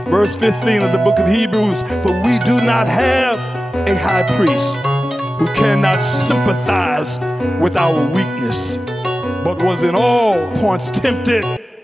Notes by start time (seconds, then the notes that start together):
0.06 F#2 B3
0.24 A5
0.43 B2 F#4 G#5
0.62 B3 F#5
0.80 B2 B3 E5
1.16 E2 F#4
1.35 B3
1.52 B2 D#5
1.72 F#4
1.89 E2 B3
2.08 A5
2.24 B2 F#4 G#5
2.41 B3 F#5
2.58 E5
2.62 B2 B3
2.99 E2 F#4
3.17 B3
3.33 B2 D#5
3.55 F#4
3.73 E2 B3
3.90 F#5
4.08 B2 F#4 E5
4.27 B3 D#5
4.46 B2 C#4 C#5
4.74 B4
4.83 C#3 G#4 C#5
5.02 C#4
5.11 D#5
5.19 B2 C#5
5.39 G#4
5.46 B4
5.57 C#3 C#4 C#5
5.84 E5
5.93 B2 G#4 F#5
6.13 C#4
6.20 C#5
6.30 B2 B3 B4
6.66 F#2 F#4
6.84 B3
7.03 B2
7.22 F#4
7.40 F#2 B3
7.76 C#3 F#4 C#5
7.95 B2 B3
8.13 B2 B3 B4
8.50 F#2 F#4
8.69 B3
8.86 B2 A4
9.05 F#4 C#5
9.22 F#2 B3
9.59 B2 F#4 B4
9.78 B3
9.95 B2 B3 A4
10.32 F#2 F#4
10.51 B3
10.69 B2
10.87 F#4
11.06 F#2 B3
11.42 B2 F#4 C#5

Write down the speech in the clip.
uh, verse 15 of the book of Hebrews. For we do not have a high priest who cannot sympathize with our weakness, but was in all points tempted